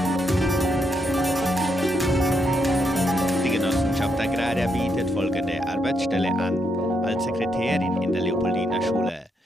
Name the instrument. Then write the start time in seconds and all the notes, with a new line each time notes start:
felt piano
Already playing: F#2 F#5
0.04 C#4 A#5
0.15 C#5
0.28 F#4
0.41 F4
0.53 C#5
0.58 C#4
0.65 F#5
0.79 C#5
0.91 A#5
1.04 C#5
1.09 C#4
1.18 F#5
1.29 C#5
1.42 F#2 F#5
1.56 A#5
1.60 C#4
1.69 C#5
1.83 F#4
1.94 F4
2.08 C#4 C#5
2.20 F#5
2.32 C#5
2.45 A#5
2.57 C#5
2.62 C#4
2.69 F#5
2.81 C#5
2.95 F#2 F5
3.07 G#5
3.13 C#4
3.21 C#5
3.35 F4
3.47 D#4
3.60 C#5
3.64 C#4
3.74 F5
3.86 C#5
4.00 G#5
4.13 C#4 C#5
4.26 F5
4.39 C#5
4.52 F#2 F5
4.66 G#5
4.71 C#4
4.79 C#5
4.92 F4
5.05 D#4
5.19 C#5
5.23 C#4
5.32 F5
5.45 C#5
5.60 G#5
5.74 C#4 C#5
5.86 F5
6.00 C#5
6.12 F#2 F#5
6.25 A#3 A#5
6.40 C#5
6.51 F#4
6.64 F4
6.78 C#5
6.83 A#3
6.90 F#5
7.03 C#5
7.16 A#5
7.28 A#3 C#5
7.41 F#5
7.54 C#5
7.68 F#2 F#5
7.82 A#5
7.86 A#3
7.96 C#5
8.08 F#4
8.20 F4
8.34 A#3 C#5
8.45 F#5
8.57 C#5
8.70 A#5
8.83 C#5
8.87 A#3
8.95 F#5